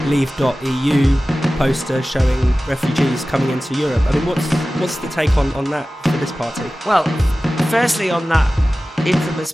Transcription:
0.27 ride
0.65 ride
0.91 snare
1.04 kick, ride
1.29 snare
1.42 snare, ride
1.67 snare
1.81 ride
2.04 ride
2.20 kick, ride
2.43 kick
2.59 ride
2.83 snare
2.97 snare, ride
3.36 snare, ride
3.74 ride
3.96 kick
4.12 snare, ride
4.37 snare
4.50 snare, ride
4.75 snare
4.89 ride
5.27 kick, ride
5.50 ride
5.66 ride
6.04 snare, ride
6.42 ride
6.81 ride
7.06 snare
7.20 kick, ride
7.44 snare
7.58 snare, ride
7.83 snare
7.96 ride
8.20 ride
8.34 kick, ride
8.58 kick
8.73 ride
8.98 snare
9.12 snare, ride

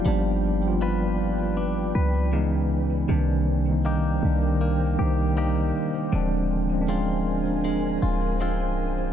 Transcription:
Already playing: A#3 D4 D#4 F4 G5
0.04 G1 F3 G3 B3 D4 B4 D5
0.65 F3 G3 B3 F4
0.81 D4 F4 B4
1.57 D4
1.95 C#2 B4
2.32 C#3 E3 G#3 B3 D#4
3.08 C2 C3 D#3 G3 A#3 D4 A#4 C5 G5
3.68 D#3 G3 A#3 D#4
3.85 A#3 D#4 G4
4.22 C2 D#3 G3 A#3 D4
4.61 A#3
4.98 C2 D#3 G3 A#3 D#4 G4
5.37 A#3 D#4 G4
6.12 D1 D3 F3 G#3 C4 D4 A#4 G#5
6.72 F3 G#3 C4 C#4
6.81 D4
6.88 G#3 C4 F4
7.64 G#3
8.02 D1 F4
8.40 G#3 C4 F4
8.63 C1

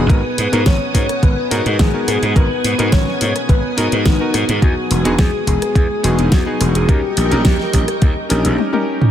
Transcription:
Already playing: B3 G#4 D#6
0.09 G#1 B3 D#4 F#4 A#4 B4 F#5 G#5, kick, closed hi-hat
0.38 G#2, open hi-hat
0.52 G#2 B3 D#4 F#4 A#4, closed hi-hat
0.66 G#1 C#5, kick, snare, closed hi-hat
0.94 G#2 B3 D#4 F#4 A#4 C#5, kick, open hi-hat
1.09 cross-stick, closed hi-hat
1.23 G#1 B4, kick, closed hi-hat
1.51 G#2 B3 D#4 F#4 A#4, open hi-hat
1.66 G#2, closed hi-hat
1.79 G#1 G#4, kick, snare, closed hi-hat
1.93 B3 D#4 F#4 A#4
2.08 G#2, cross-stick, open hi-hat
2.22 G#2, closed hi-hat
2.35 G#1 B3 D#4 F#4 A#4 B4, kick, closed hi-hat
2.64 G#2, open hi-hat
2.78 G#2 B3 D#4 F#4 A#4, closed hi-hat
2.92 G#1 C#5, kick, snare, closed hi-hat
3.07 snare
3.20 G#2 B3 D#4 F#4 A#4 C#5, open hi-hat
3.36 cross-stick, closed hi-hat
3.49 G#1 B4, kick, closed hi-hat
3.77 G#2 B3 D#4 F#4 A#4, open hi-hat
3.92 G#2, closed hi-hat
4.06 G#1 D#4, kick, snare, closed hi-hat
4.20 B3 D#4 F#4 A#4
4.34 G#2, cross-stick, open hi-hat
4.49 G#2, closed hi-hat
4.62 E2 B3 D#4 F#4 G#4, kick, closed hi-hat
4.91 E1, open hi-hat
5.05 E1 B3 D#4 F#4 G#4, closed hi-hat
5.18 E2 G#4, kick, snare, closed hi-hat
5.47 E1 B3 D#4 F#4 G#4, kick, open hi-hat
5.62 cross-stick, closed hi-hat
5.75 E2, kick, closed hi-hat
6.03 E1 B3 D#4 F#4 G#4, open hi-hat
6.18 E1 D#4, closed hi-hat
6.32 E2 F#4, kick, snare, closed hi-hat
6.46 B3 D#4 F#4 G#4
6.61 E1, cross-stick, open hi-hat
6.75 E1 G#4, closed hi-hat
6.88 D#2 C#4 D#4 G4 A#4 D#5 G5 C#6, kick, closed hi-hat
7.17 A#1, open hi-hat
7.31 A#1 C#4 D#4 G4 A#4, closed hi-hat
7.45 D#2, kick, snare, closed hi-hat
7.59 snare
7.73 A#1 C#4 D#4 G4 A#4, kick, open hi-hat
7.88 cross-stick, closed hi-hat
8.02 D#2, kick, closed hi-hat
8.29 A#1 C#4 D#4 G4 A#4, open hi-hat
8.45 A#1, closed hi-hat
8.58 high tom
8.73 C#4 D#4 G4 A#4, high tom
9.01 mid tom

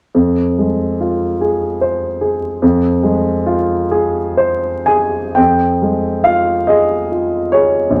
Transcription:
0.14 F2
0.58 G#3
1.00 F4
1.41 G#4
1.81 C5
2.21 G#4
2.62 F2
3.03 G#3
3.46 F4
3.91 G#4
4.37 C5
4.86 G#4 G#5
5.35 F2 G5
5.82 G#3
6.24 F4 F5
6.67 G#4 D#5
7.12 F4
7.52 G#4 C#5
7.90 A#1

